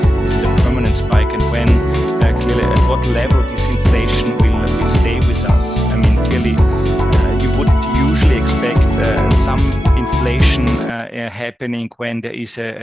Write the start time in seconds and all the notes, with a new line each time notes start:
Already playing: A4 E5 F#5
0.03 F#1 E3 F#3 A3 C#4 F#4 B5, muted clean electric guitar stroke, kick, closed hi-hat
0.17 muted clean electric guitar stroke
0.30 muted clean electric guitar stroke, open hi-hat
0.44 F#1 E4 F#4 B4, closed hi-hat
0.58 kick, snare, closed hi-hat
0.85 kick, open hi-hat
0.99 closed hi-hat
1.12 F#1 E4 F#4 A4, kick, closed hi-hat
1.40 C#2, open hi-hat
1.54 closed hi-hat
1.67 E3 F#3 A3 C#4 F#4, kick, snare, closed hi-hat
1.81 muted clean electric guitar stroke
1.94 cross-stick, open hi-hat
2.08 muted clean electric guitar stroke, closed hi-hat
2.21 B1 D3 A3 B3 F#4 B4 C#5 A5 C#6, muted clean electric guitar stroke, kick, closed hi-hat
2.35 muted clean electric guitar stroke
2.48 muted clean electric guitar stroke, open hi-hat
2.62 B1 C#4 D4 E4, closed hi-hat
2.76 kick, snare, closed hi-hat
3.03 open hi-hat
3.17 closed hi-hat
3.30 B1 C#4 D4 A4, kick, closed hi-hat
3.58 F#1, open hi-hat
3.72 closed hi-hat
3.85 D3 A3 B3 F#4 C#5, kick, snare, closed hi-hat
3.98 muted clean electric guitar stroke
4.13 cross-stick, open hi-hat
4.26 muted clean electric guitar stroke, closed hi-hat
4.39 E1 E3 A3 B3 D4 F#4 E5 F#5 D6, muted clean electric guitar stroke, kick, closed hi-hat
4.53 muted clean electric guitar stroke
4.67 muted clean electric guitar stroke, open hi-hat
4.81 E1 D4 F#4 A4, closed hi-hat
4.94 kick, snare, closed hi-hat
5.22 kick, open hi-hat
5.35 open hi-hat
5.48 E1 D4 F#4 A4, kick, closed hi-hat
5.76 B1, open hi-hat
5.90 closed hi-hat
6.04 kick, snare, closed hi-hat
6.16 E3 A3 B3 D4 E4, muted clean electric guitar stroke
6.31 E2, cross-stick, open hi-hat
6.44 D2, muted clean electric guitar stroke, closed hi-hat
6.57 F#1 E3 F#3 A3 C#4 F#4 C#6, muted clean electric guitar stroke, kick, closed hi-hat
6.71 muted clean electric guitar stroke
6.85 muted clean electric guitar stroke, open hi-hat
6.99 F#1 E4 F#4 A4, closed hi-hat
7.13 kick, snare, closed hi-hat
7.40 open hi-hat
7.54 closed hi-hat
7.67 F#1 E4 F#4 A4, kick, closed hi-hat
7.94 C#2, open hi-hat
8.08 closed hi-hat
8.21 E3 F#3 A3 C#4 F#4, kick, snare, closed hi-hat
8.35 muted clean electric guitar stroke
8.49 cross-stick, open hi-hat
8.62 muted clean electric guitar stroke, closed hi-hat
8.75 F#1 E3 F#3 A3 C#4 F#4 G#5, muted clean electric guitar stroke, kick, closed hi-hat
8.89 muted clean electric guitar stroke
9.03 muted clean electric guitar stroke, open hi-hat
9.16 F#1 E4 F#4 G#4, closed hi-hat
9.31 kick, snare, closed hi-hat
9.58 kick, open hi-hat
9.72 closed hi-hat
9.85 F#1 E4 F#4 A4, kick, closed hi-hat
10.13 C#2, open hi-hat
10.26 closed hi-hat
10.40 E3 F#3 A3 C#4 F#4, kick, snare, closed hi-hat
10.53 muted clean electric guitar stroke
10.67 cross-stick, open hi-hat
10.80 muted clean electric guitar stroke, closed hi-hat